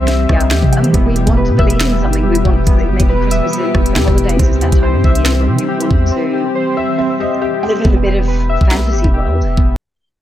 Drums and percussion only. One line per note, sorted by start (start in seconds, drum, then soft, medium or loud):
0.08 snare medium
0.08 closed hi-hat medium
0.29 kick medium
0.29 cross-stick loud
0.40 closed hi-hat medium
0.51 finger snap loud
0.51 snare loud
0.62 kick medium
0.73 closed hi-hat medium
0.84 closed hi-hat medium
0.94 kick loud
0.94 closed hi-hat medium
1.16 closed hi-hat medium
1.27 kick loud
1.27 closed hi-hat medium
1.59 kick medium
1.70 closed hi-hat medium
1.80 finger snap medium
1.80 snare loud
1.80 closed hi-hat medium
2.13 closed hi-hat medium
2.35 closed hi-hat medium
2.45 kick medium
2.67 kick loud
2.67 closed hi-hat medium
3.00 kick loud
3.00 closed hi-hat medium
3.31 closed hi-hat loud
3.53 closed hi-hat medium
3.75 kick loud
3.75 cross-stick loud
3.86 closed hi-hat medium
3.96 finger snap medium
3.96 snare loud
4.08 kick medium
4.08 cross-stick medium
4.18 closed hi-hat medium
4.29 closed hi-hat medium
4.39 kick loud
4.39 closed hi-hat medium
4.61 closed hi-hat medium
4.72 kick medium
4.72 closed hi-hat medium
5.04 kick medium
5.15 closed hi-hat medium
5.26 finger snap medium
5.26 snare loud
5.26 closed hi-hat medium
5.58 closed hi-hat medium
5.81 closed hi-hat medium
5.91 kick medium
7.85 kick loud
8.61 kick medium
8.71 finger snap medium
8.71 snare loud
9.04 kick medium
9.57 kick loud